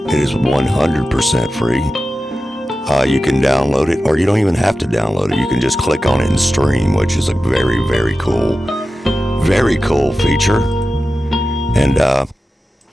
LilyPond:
<<
  \new Staff \with { instrumentName = "Clean electric guitar" } { \time 4/4 \key g \minor \tempo 4 = 80 a'8 g'4 bes'4 c''4 a'8 | g'2. bes'4 | c''2 c''8 d''4 ees''8 | c''4. bes'4. bes'4 | }
  \new Staff \with { instrumentName = "Felt piano" } { \time 4/4 \key g \minor << { r1 | r2 r8 d''8 f''8 bes''8 | r1 | r1 | } \\ { <bes c' ees' e'>4 <bes c' e'>4 <bes c' d'>4 <bes c' d'>4 | <g bes f'>4 <g bes g'>4 <g bes f'>4 <g bes f'>4 | <a ees' f'>4 <a ees' f'>4 <a ees' g'>4 <a ees' f'>4 | <bes f' g'>4 <bes f' bes'>4 <bes f' bes'>4 <bes f' bes'>4 | } >> }
  \new Staff \with { instrumentName = "Felt piano" } { \clef bass \time 4/4 \key g \minor <c, c>1 | <g,, g,>1 | r1 | g,4. r2 r8 | }
  \new Staff \with { instrumentName = "Fingered electric bass" } { \clef bass \time 4/4 \key g \minor r1 | r1 | f,,8. g,,16 f,,4 f,,4. r8 | g,,4. g,,4 d,4 bes,,8 | }
>>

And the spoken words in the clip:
It is 100% free. Uh, you can download it, or you don't even have to download it. You can just click on it and stream, which is a very, very cool, very cool feature. And uh,